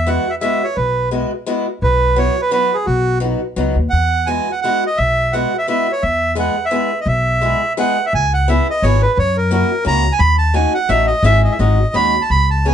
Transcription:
Already playing: E2
0.07 G#3 B3 E4 F#4 F#5
0.30 E5
0.41 G#3 B3 E4 F#4 E5
0.64 C#5
0.76 B1 B4
1.11 G#3 B3 E4 F#4
1.46 G#3 B3 E4 F#4
1.82 B1 B4
2.16 F#3 B3 E4 F#4 C#5
2.41 B4
2.51 F#3 B3 E4 F#4 B4
2.74 G#4
2.86 B1 F#4
3.20 F#3 B3 D#4 F#4
3.56 C#2 F#3 B3 D#4 F#4
3.76 D#2
3.90 E2 F#5
4.27 G#3 B3 E4 F#4 G#5
4.52 F#5
4.62 G#3 B3 E4 F#4 F#5
4.87 D#5
4.97 B1 E5
5.32 G#3 B3 E4 F#4 F#5
5.58 E5
5.67 G#3 B3 E4 F#4 E5
5.92 C#5
6.02 E2 E5
6.35 G#3 B3 E4 G#4 F#5
6.65 E5
6.71 G#3 B3 E4 G#4
7.01 D#5
7.06 B1 E5
7.41 G#3 B3 E4 G#4
7.77 G#3 B3 E4 G#4 F#5
8.06 E5
8.13 C#2 G#5
8.34 F#5
8.48 B3 C#4 E4 G#4 E5
8.70 D#5
8.82 G#1 B3 C#4 E4 G#4 C#5
9.02 B4
9.17 F#2 C#5
9.37 A#4
9.51 A#3 C#4 E4 F#4 A#4
9.85 C#2 A#3 C#4 E4 F#4 A#5
10.12 G#5
10.19 D#2 B5
10.38 A5
10.54 A3 C#4 D#4 F#4 G#5
10.74 F#5
10.89 A1 A3 C#4 D#4 F#4 E5
11.07 D#5
11.23 G#1 G#3 C#4 E4 G#4 E5
11.44 D#5
11.52 E5
11.59 G#1 G#3 C#4 D#4 F#4 D#5
11.94 D#2 G#3 C#4 D#4 F#4 B5
12.21 A5
12.30 C#2 B5
12.50 A5
12.65 B3 C#4 E4 G#4 G#5

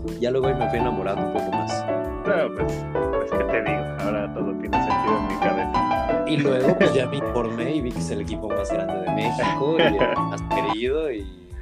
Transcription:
0.04 E3 E4 A4
0.44 D2 D5 F#5
0.61 E5 G5
0.79 D4 F#4 F#5 A5
1.17 F#3 D4 F#4 D5 F#5
1.35 E5 G5
1.53 A2 F#5 A5
1.69 D5 F#5
1.88 D4 F#4 C#5 E5
2.25 F#3 D4 F#4 A4 D5
2.60 D2 E4 A4
2.95 C#4 E4 G4 B4
3.13 A4 C#5
3.32 G3 C#4 E4 B4 D5
3.49 C#5 E5
3.66 D2 D5 F#5
4.02 A3 D4
4.38 F#3 A3 D4
4.73 C2 F#5 A5
4.90 G5 B5
5.07 A3 D4 A5 C6
5.42 F#3 A3 D4 D5 G5
5.58 F#5 A5
5.74 B1 G5 B5
5.91 E5 G5
6.09 B3 D4 B4 E5
6.45 G3 B3 D4 B4 D5
6.64 C#5 E5
6.83 A1 A4 D5
7.21 E4 A4 C#5
7.59 E3 E4
7.96 E2
8.33 E4
8.50 B4 D5
8.70 E3 E4 C#5 E5
8.89 D5 F#5
9.07 G#1 E5 G#5
9.24 F#5 A5
9.43 D4 E4 G#5 B5
9.80 E3 D4 E4 E5 G#5
9.99 G#5 B5
10.16 A1 A5 C#6
10.51 C#4 E4 E5 A5
10.69 G5 B5

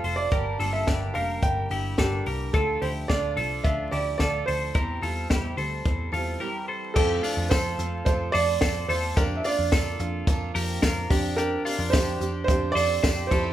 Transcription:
Already playing: F3 A3 C4 F4 F5
0.04 F1 A4 C5, open hi-hat
0.16 D5
0.31 G1 G2 D3 G3 A#3 D4 G4 A#4, kick, closed hi-hat
0.58 G1 G3 A#3 D4 F4 A4, open hi-hat
0.73 E5
0.87 G1 G2 D3 G3 A#3 D4 G4, kick, snare, closed hi-hat
1.14 F1 G3 A#3 D4 G4 A#4 F5, open hi-hat
1.42 G1 D3 G3 A#3 D4 G5, kick, closed hi-hat
1.70 G1 G3 A#3 D4 E4 G4, open hi-hat
1.98 G1 G2 D3 G3 A#3 D4 G4 A4, kick, snare, closed hi-hat
2.26 C2 G4 A#4, open hi-hat
2.53 D2 D3 F3 A3 D4 F4 A4, kick, closed hi-hat
2.80 D2 F3 A3 D4 E4 G4 C5, open hi-hat
3.08 D2 D3 F3 A3 D4 F4 D5, kick, snare, closed hi-hat
3.36 C2 F3 A3 D4 F4 A4, open hi-hat
3.63 D2 D3 F3 A3 D4 F4 E5, kick, closed hi-hat
3.91 D2 F3 A3 D4 E4 G4 D5, open hi-hat
4.18 D2 D3 F3 A3 F4 A4 D5, kick, snare, closed hi-hat
4.22 D4
4.46 D2 A4 C5, open hi-hat
4.75 E2 E3 G3 C4 E4 G4 A#4, kick, closed hi-hat
5.02 E2 G3 C4 E4 F4 A4, open hi-hat
5.29 E2 E3 G3 C4 E4 G4, kick, snare, closed hi-hat
5.57 D2 G3 C4 E4 A4 C5, open hi-hat
5.84 E2 E3 G3 C4 E4, kick, closed hi-hat
6.12 E2 G3 C4 E4 F4 A4, open hi-hat
6.40 E3 G3 C4 E4 G4 A#4
6.68 A4 C5
6.94 F2 F3 A3 C4 G4 A4, kick, crash, tambourine
6.98 F4
7.23 D4 F4, hi-hat pedal, open hi-hat, tambourine
7.37 F2
7.49 F2 F3 A3 C4 F4 A4 C5, kick, snare, hi-hat pedal, open hi-hat, tambourine
7.54 F4
7.79 F2 A3 C4 F4, hi-hat pedal, open hi-hat
8.05 F2 F3 A3 C4 F4 C5, kick, hi-hat pedal, open hi-hat, tambourine
8.32 F2 A4 C5 D5, hi-hat pedal, open hi-hat, tambourine
8.60 F2 F3 A3 C4 F4 A4 C5, kick, snare, hi-hat pedal, open hi-hat, tambourine
8.88 E2 F4 A4 C5, hi-hat pedal, open hi-hat, tambourine
9.16 F2 F3 A#3 D4 F4 G4 A#4, kick, hi-hat pedal, open hi-hat, tambourine
9.37 E5
9.43 A#3 D4 F4 D5, hi-hat pedal, open hi-hat, tambourine
9.59 F2
9.71 F2 F3 A#3 D4 F4 A4, kick, snare, hi-hat pedal, open hi-hat, tambourine
9.99 F2 A#3 D4 F4, hi-hat pedal, open hi-hat
10.27 F2 F3 A#3 D4 F4, kick, hi-hat pedal, open hi-hat, tambourine
10.55 F2 G4 A#4, hi-hat pedal, open hi-hat, tambourine
10.81 F2 F3 A#3 D4 F4 A#4, kick, snare, hi-hat pedal, open hi-hat, tambourine
11.09 F2 F3 C4 D4 G4, kick, hi-hat pedal, open hi-hat, tambourine
11.36 D4 G4 A#4, hi-hat pedal, open hi-hat, tambourine
11.65 C4 D4 F4 G4, hi-hat pedal, open hi-hat, tambourine
11.79 F2
11.90 F2 F3 C4 D4 G4 C5, kick, snare, hi-hat pedal, open hi-hat, tambourine
11.94 D4 G4
12.19 F2 C4 D4 G4, hi-hat pedal, open hi-hat, tambourine
12.44 F2 F3 C4 C5, kick
12.49 D4 G4, hi-hat pedal, open hi-hat
12.72 F2 C5 D5
12.76 A4, hi-hat pedal, open hi-hat, tambourine
13.02 F2 F3 C4 D4 G4 C5, kick, snare, tambourine
13.27 G4 A4 C5
13.31 F2 F3 C4 E4, kick, tambourine, crash

